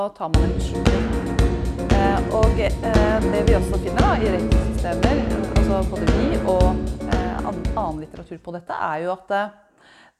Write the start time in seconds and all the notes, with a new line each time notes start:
0.34 F#3 C#4 F4 A#4, kick, closed hi-hat
0.48 muted clean electric guitar stroke
0.60 muted clean electric guitar stroke, closed hi-hat
0.74 F#3 C#4 F4 A#4, closed hi-hat
0.86 kick, snare, clap
1.00 muted clean electric guitar stroke, closed hi-hat
1.12 F#3 C#4 F4 A#4, closed hi-hat
1.26 F#3 C#4 F4 A#4, closed hi-hat
1.38 F#3 C#4 F4 A#4, kick, closed hi-hat
1.52 muted clean electric guitar stroke
1.64 muted clean electric guitar stroke, closed hi-hat
1.78 F#3 C#4 F4 C5, closed hi-hat
1.90 kick, snare, clap
2.04 F#3 C#4 F4 A#4, closed hi-hat
2.17 F#3 C#4 F4 A#4, closed hi-hat
2.30 muted clean electric guitar stroke, closed hi-hat
2.43 F#3 C#4 F4 A#4, kick, closed hi-hat
2.57 muted clean electric guitar stroke, closed hi-hat
2.69 muted clean electric guitar stroke, closed hi-hat
2.83 F#3 C#4 F4 A#4, closed hi-hat
2.95 kick, snare, clap
3.09 muted clean electric guitar stroke, closed hi-hat
3.21 F#3 C#4 F4 A#4, closed hi-hat
3.35 F#3 C#4 F4 A#4, closed hi-hat
3.47 F#3 C#4 F4 A#4, kick, closed hi-hat
3.61 muted clean electric guitar stroke, closed hi-hat
3.73 muted clean electric guitar stroke, closed hi-hat
3.87 F#3 C#4 F4 C5, closed hi-hat
3.99 muted clean electric guitar stroke, kick, snare, clap
4.13 muted clean electric guitar stroke
4.25 A3 E4 G#4 C#5, closed hi-hat
4.39 A3 E4 G#4 C#5, closed hi-hat
4.51 A3 E4 G#4 C#5, kick, closed hi-hat
4.65 muted clean electric guitar stroke
4.78 muted clean electric guitar stroke, closed hi-hat
4.91 A3 E4 G#4 C#5, closed hi-hat
5.04 kick, snare, clap
5.17 muted clean electric guitar stroke
5.30 A3 E4 G#4 C#5, closed hi-hat
5.44 A3 E4 G#4 C#5, closed hi-hat
5.56 A3 E4 G#4 C#5, kick, closed hi-hat
5.70 muted clean electric guitar stroke, closed hi-hat
5.82 muted clean electric guitar stroke, closed hi-hat
5.96 A3 E4 G#4 D#5, closed hi-hat
6.08 kick, snare, clap
6.22 A3 E4 G#4 C#5
6.34 A3 E4 G#4 C#5, closed hi-hat
6.48 muted clean electric guitar stroke, closed hi-hat
6.60 A3 D4 F#4 C#5, kick, closed hi-hat
6.74 muted clean electric guitar stroke
6.86 muted clean electric guitar stroke, closed hi-hat
7.00 A3 D4 F#4 C#5, closed hi-hat
7.12 kick, snare, clap
7.26 muted clean electric guitar stroke
7.38 A3 D4 F#4 C#5, closed hi-hat
7.52 A3 D4 F#4 C#5, closed hi-hat
7.64 A3 D4 F#4 C#5, kick, closed hi-hat
7.79 muted clean electric guitar stroke, closed hi-hat
7.91 muted clean electric guitar stroke, closed hi-hat
8.05 A3 D4 F#4 D5, closed hi-hat
8.16 kick, snare, clap
8.31 muted clean electric guitar stroke
8.43 A3 D4 F#4 C#5, closed hi-hat
8.57 muted clean electric guitar stroke, closed hi-hat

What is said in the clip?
tar man en beslutning. Og det vi også finner da, i ratingsystemer, altså både vi og annen litteratur på dette, er jo at